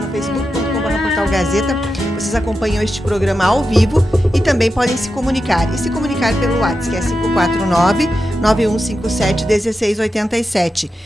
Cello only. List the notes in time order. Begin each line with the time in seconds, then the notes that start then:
Already playing: B3
0.17 C#4
0.53 C#4
0.89 D#4
1.25 C#4
1.98 G#3
4.87 G#3
5.24 B3
5.97 C#4
6.32 C#4
6.69 B3
7.06 E4
7.78 E4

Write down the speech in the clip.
no facebook.com.br portal Gazeta. Vocês acompanham este programa ao vivo e também podem se comunicar. E se comunicar pelo WhatsApp, que é 549 9157 1687.